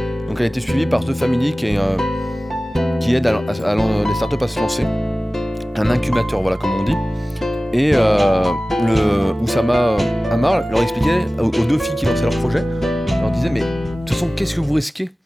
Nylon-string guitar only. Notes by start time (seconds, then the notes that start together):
Already playing: A3 C4 G4 B4
0.68 E3 C4 G4 B4
1.20 C4 G4 B4
1.72 A3
1.98 C4 G4 B4
2.75 E3 C4 G4 B4
3.27 C4 G4 B4
3.78 A3 D4 F4 C5
4.56 D4 F4 C5
4.82 A3
5.34 D4 F4 C5
5.84 A3 D4 F4 C5
6.63 D4 F4 C5
6.90 A3
7.41 D4 F4 C5
7.93 A3 E4 F4 B4
8.70 E4 F4 B4
8.96 A3
9.47 E4 F4 B4
9.99 A3 E4 F4 B4
10.75 E4 F4 B4
11.01 A3
11.53 E4 F4 B4
12.05 E3 B3 E4 G4 B4
12.82 B3 E4 G4 B4
13.08 E3
13.60 B3 E4 G4 B4
14.11 A3 D4 G4 C5